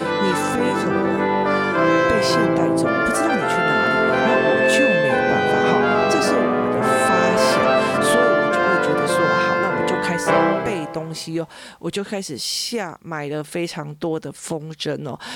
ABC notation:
X:1
M:3/4
L:1/16
Q:1/4=106
K:C
V:1 name="Trumpet"
B2 A2 B A G A B2 d2 | c4 c2 z2 d2 e g | f4- f g a6 | g4- g f e2 d2 z2 |
A4 c d e c d4 | c2 B d c4 B4 | c2 z8 z2 |]
V:2 name="Flugelhorn"
D2 C2 D C B, C D2 F2 | E4 E2 z2 F2 G B | A4- A B c6 | B4- B _A G2 F2 z2 |
C4 E F G E F4 | F2 D F F4 D4 | E2 z8 z2 |]
V:3 name="French horn" clef=bass
D,4 G,8 | E,2 F,2 E,4 A,4 | A,12 | _A,8 A,4 |
A,8 A,4 | F,4 F,4 F,2 z2 | G,2 z8 z2 |]
V:4 name="Trombone" clef=bass
D,4 E,4 D,4 | C,8 A,,4 | C,12 | B,,8 B,,4 |
C,8 D,4 | D,4 D,4 D,2 z2 | E,2 z8 z2 |]
V:5 name="Bass trombone" clef=bass
G,,,12 | A,,,12 | F,,,12 | G,,,8 B,,,4 |
A,,,4 G,,,4 F,,,4 | G,,,8 G,,,2 z2 | C,,2 z8 z2 |]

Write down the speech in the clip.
你飞走了，被线带走，我不知道你去哪里了，那我就没有办法。好，这是我们的发想，所以我就会觉得说，好，那我就开始。背东西哦，我就开始下买了非常多的风筝哦，